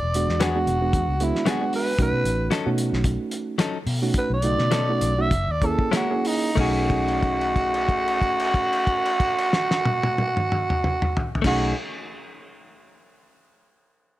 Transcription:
Already playing: D5
0.02 E1
0.14 G#3 B3 D4 F#4, closed hi-hat
0.28 E2, snare
0.40 F#3 B3 D4 F#4 G#4, snare, closed hi-hat
0.55 G#3 B3 D4 F#4
0.67 E1, closed hi-hat
0.82 G#3 B3 D4 F#4
0.93 E2, kick, closed hi-hat
1.08 C#2
1.20 G#3 B3 D4 E4 F#4, closed hi-hat
1.35 snare
1.46 F#3 G#3 B3 D4 F#4 G#4, snare, closed hi-hat
1.50 F#4
1.61 G#3 B3 D4 F#4
1.73 B4, open hi-hat
1.99 B1 A3 C#4 D#4 F#4 B4, kick, closed hi-hat
2.13 B2
2.25 A1, closed hi-hat
2.51 F#3 C#4 D#4 A4, snare, closed hi-hat
2.66 B2 A3 C#4 D#4 F#4
2.78 closed hi-hat
2.93 B1, snare
3.04 kick, closed hi-hat
3.31 closed hi-hat
3.58 F#3 C#4 D#4 A4, snare, closed hi-hat
3.86 B2, open hi-hat
4.02 A3 C#4 D#4 F#4
4.14 B4, kick, closed hi-hat
4.30 B1 D5
4.42 C#3 A3 D#4 F#4, closed hi-hat
4.59 B2, snare
4.71 F#3 C#4 D#4 A4, snare, closed hi-hat
4.89 A3 C#4 D#4 F#4
5.01 B1, closed hi-hat
5.19 A3 C#4 D#4 F#4 E5
5.31 F#1, kick, closed hi-hat
5.47 D#2
5.51 D5
5.62 A#3 C#4 E4 G#4, kick, closed hi-hat
5.66 A4
5.79 kick
5.91 G#3 A#3 C#4 E4 G#4 A#4, snare, closed hi-hat
5.96 F#4
6.11 A#3 C#4 E4 G#4
6.25 D#4, open hi-hat
6.55 B1 A3 C#4 D#4, kick, crash
6.60 F#4 G#4
6.90 kick, crash
7.08 crash
7.23 kick, crash
7.41 crash
7.56 kick, crash
7.74 crash
7.89 kick, crash
8.08 crash
8.22 kick, crash
8.39 crash
8.54 kick, crash
8.73 crash
8.87 kick, crash
9.05 crash
9.20 kick, crash
9.38 crash
9.53 snare
9.71 snare
9.85 high tom
10.03 high tom
10.18 high tom
10.37 mid tom
10.52 mid tom
10.70 mid tom
10.84 mid tom
11.02 mid tom
11.17 floor tom
11.35 floor tom
11.42 B1 A3 C#4 D#4, kick, snare, crash
11.46 D#4 F#4 G#4

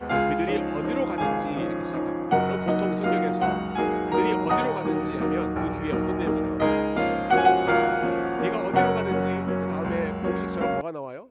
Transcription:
Already playing: G#1 D#2 G#2 G#3 B3 F#4 G#4 B4 D#5 F#5 G#5
0.09 C#2 F4 G#4 F5
0.47 F3 C#4 D#4
0.83 F3 C#4 D#4
1.18 G#1 G#4 F5 G#5
1.56 F3 C#4 D#4
1.93 F3 C#4 D#4
2.31 F#1 F#2 F#4 A#4 D#5 F#5
2.68 F#3 A#3 D#4 D#5
3.04 F#3 A#3 D#4 F4 F5
3.41 C#2 F#4 F#5
3.75 F#3 A#3 D#4 G#4 G#5
4.12 F#3 A#3 D#4 A#4 A#5
4.49 D#1 D#2 D#5 F#5 A#5 D#6
4.85 F#3 A#3 D#4
5.20 F#3 A#3 D#4
5.56 A#1
5.92 F#3 A#3 D#4
6.26 F#3 A#3 D#4
6.60 C#2 D#4 G#4 A#4 D#5
6.96 F3 A#3 C#4 F4 F5
7.30 F3 A#3 C#4 F#4 F#5
7.38 G#5
7.45 F#4 F#5
7.67 G#1 F4 A#4 F5
8.02 F3 A#3 C#4
8.39 F3 A#3 C#4
8.74 F#1 F#2 F#4 A#4 C#5 F#5
9.11 F#3 A#3 C#4
9.47 F#3 A#3 C#4
9.84 C#2
10.23 F#3 A#3 C#4 C#5
10.60 F#3 A#3 C#4 F5

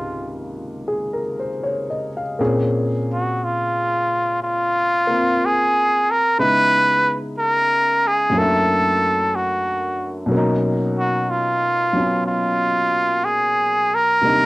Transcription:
Already playing: C#2 G#2 C3 D#3 A#3 F4
0.88 G#4
1.13 A#4
1.39 C5
1.63 C#5
1.90 D#5
2.17 F5
2.39 A#2 A#3 C4 C#4 G#4
3.13 F#4
3.44 F4
4.43 F4
5.07 A#3 C4 F4
5.45 G#4
6.11 A#4
6.39 C#3 G#3 B3 D#4 E4 B4
7.38 A#4
8.07 G#4
8.30 F#2 F#3
8.35 A3 A#3 A4
8.39 D4 E4
9.35 F#4
10.26 B2 F#3
10.32 A#3 C#4
10.37 D#4
10.99 F#4
11.30 F4
11.93 F#3 B3 C#4
12.27 F4
13.25 G#4
13.95 A#4
14.22 C3 G3 A#3 D4
14.26 D#4

